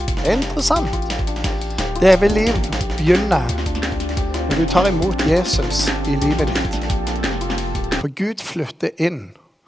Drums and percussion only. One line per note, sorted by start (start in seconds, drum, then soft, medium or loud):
0.08 kick loud
0.08 closed hi-hat medium
0.17 snare medium
0.25 closed hi-hat medium
0.34 snare soft
0.42 snare loud
0.42 closed hi-hat medium
0.59 closed hi-hat medium
0.76 closed hi-hat medium
0.85 snare soft
0.93 kick medium
0.93 closed hi-hat medium
1.02 closed hi-hat soft
1.10 snare loud
1.10 closed hi-hat medium
1.19 kick loud
1.19 closed hi-hat soft
1.27 closed hi-hat medium
1.36 snare soft
1.36 closed hi-hat soft
1.44 kick loud
1.44 snare loud
1.44 closed hi-hat medium
1.61 closed hi-hat medium
1.70 closed hi-hat soft
1.78 snare loud
1.78 closed hi-hat medium
1.96 closed hi-hat medium
2.12 closed hi-hat medium
2.12 open hi-hat medium
2.30 kick medium
2.30 closed hi-hat medium
2.39 closed hi-hat soft
2.47 snare loud
2.47 closed hi-hat medium
2.56 kick loud
2.56 closed hi-hat soft
2.64 closed hi-hat medium
2.73 snare medium
2.73 closed hi-hat medium
2.73 closed hi-hat soft
2.81 kick loud
2.81 closed hi-hat medium
2.90 snare medium
2.98 closed hi-hat medium
3.07 snare medium
3.15 snare loud
3.15 closed hi-hat medium
3.32 closed hi-hat medium
3.49 closed hi-hat medium
3.58 snare soft
3.66 kick medium
3.66 closed hi-hat medium
3.75 snare soft
3.75 closed hi-hat soft
3.83 snare loud
3.83 closed hi-hat medium
3.92 kick loud
3.92 closed hi-hat soft
4.00 snare soft
4.00 closed hi-hat medium
4.09 snare soft
4.09 closed hi-hat soft
4.17 kick loud
4.17 closed hi-hat medium
4.34 snare medium
4.34 closed hi-hat medium
4.51 snare loud
4.51 closed hi-hat medium
4.60 snare soft
4.68 closed hi-hat medium
4.77 snare soft
4.77 snare medium
4.77 snare soft
4.85 closed hi-hat medium
4.85 open hi-hat medium
5.02 kick medium
5.02 closed hi-hat medium
5.11 closed hi-hat soft
5.19 snare loud
5.19 closed hi-hat medium
5.28 kick loud
5.28 closed hi-hat soft
5.36 closed hi-hat medium
5.46 snare soft
5.46 closed hi-hat soft
5.53 kick loud
5.53 closed hi-hat medium
5.63 snare medium
5.70 closed hi-hat medium
5.79 snare medium
5.88 snare loud
5.88 closed hi-hat medium
6.05 closed hi-hat medium
6.22 closed hi-hat medium
6.31 snare soft
6.39 kick medium
6.39 closed hi-hat medium
6.47 snare soft
6.47 closed hi-hat soft
6.56 snare loud
6.56 closed hi-hat medium
6.65 kick loud
6.65 closed hi-hat soft
6.73 snare soft
6.73 closed hi-hat medium
6.82 snare soft
6.82 closed hi-hat soft
6.90 kick loud
6.90 closed hi-hat medium
7.07 snare medium
7.07 closed hi-hat medium
7.16 closed hi-hat soft
7.24 snare loud
7.24 closed hi-hat medium
7.33 snare soft
7.41 closed hi-hat medium
7.50 snare soft
7.50 snare medium
7.50 snare soft
7.58 closed hi-hat medium
7.58 open hi-hat medium
7.75 kick medium
7.75 closed hi-hat medium
7.84 closed hi-hat soft
7.92 snare loud
7.92 closed hi-hat medium
8.01 kick loud
8.01 closed hi-hat soft